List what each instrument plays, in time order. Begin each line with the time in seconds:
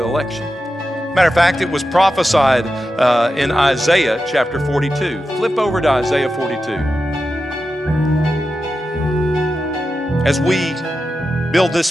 Already playing: harp A3 E4 C#5, clarinet C#5, oboe A5
0.04 double bass section A1, harp A2, cello section A2, french horn section E4
0.22 harp E4
0.40 harp A3, viola section C#5, violin section E5 A5
0.60 french horn section D4, harp E4
0.79 harp A3, french horn section C#4, viola section C#5, violin section E5 A5
1.16 double bass section E1, cello section E2, harp E2, french horn section B3, clarinet D5, oboe G#5
1.34 french horn section C#4, harp E4
1.53 harp G#3, viola section D5, violin section E5 G#5
1.73 harp E4
1.93 harp G#3, french horn section B3, viola section D5, violin section E5 G#5
2.11 harp D5
2.29 double bass section A1, harp A2, cello section A2, french horn section A3, clarinet C#5, oboe E5
2.47 harp E4
2.66 harp A3, viola section C#5, violin section E5 A5
2.85 french horn section B3, harp E4
3.04 harp A3, french horn section C#4, viola section C#5, violin section E5 A5
3.40 double bass section D2, harp D3, cello section D3, french horn section F#4, clarinet D5, oboe F#5
3.60 harp F#4
3.78 harp A3, french horn section B4, viola section D5, violin section F#5 A5
4.00 harp F#4
4.18 harp A3, viola section D5, violin section F#5 A5
4.36 harp D5
4.54 double bass section D2, harp D3, cello section D3, french horn section A4
4.72 harp F#4
4.90 harp A3, viola section D5, violin section F#5 A5
5.08 harp F#4, french horn section G#4
5.29 harp A3, french horn section F#4, viola section D5, violin section F#5 A5
5.47 harp D5
5.64 double bass section A1, harp A2, cello section A2, french horn section E4, clarinet C#5, oboe G5
5.82 french horn section F#4, harp G4
6.01 harp A3, viola section C#5, violin section G5 A5
6.20 harp G4
6.40 harp A3, french horn section E4, viola section C#5, violin section G5 A5
6.58 harp C#5
6.76 double bass section D2, cello section D2, harp D3, french horn section D4, clarinet D5, oboe F#5
6.94 harp F#4
7.13 harp A3, viola section D5, violin section F#5 A5
7.32 french horn section E4, harp F#4
7.51 harp A3, french horn section F#4, viola section D5, violin section F#5 A5
7.69 harp D5
7.86 double bass section D#2, cello section D#2, harp D#3, french horn section D#4, clarinet B4, oboe A5
8.04 harp F#4
8.24 harp A3, french horn section G#4, viola section B4, violin section F#5 A5
8.44 harp F#4
8.63 harp A3, viola section B4, violin section F#5 A5
8.81 harp B4
8.98 cello section D#2, double bass section D#2, harp D#3, french horn section F#4
9.16 harp F#4
9.35 harp A3, viola section B4, violin section F#5 A5
9.55 french horn section D#4, harp F#4
9.73 harp A3, french horn section C#4, viola section B4, violin section F#5 A5
9.92 harp B4
10.09 double bass section E1, cello section E2, harp E3, french horn section B3, clarinet B4
10.26 french horn section C#4
10.46 harp E4, viola section B4, violin section E5 G#5
10.65 harp B4
10.84 french horn section B3, harp E4, viola section B4, violin section E5 G#5, oboe G#5
11.03 harp G#4
11.20 double bass section E1, cello section E2, harp E3, french horn section G#3
11.38 harp B4
11.56 harp E4, viola section B4, violin section E5 G#5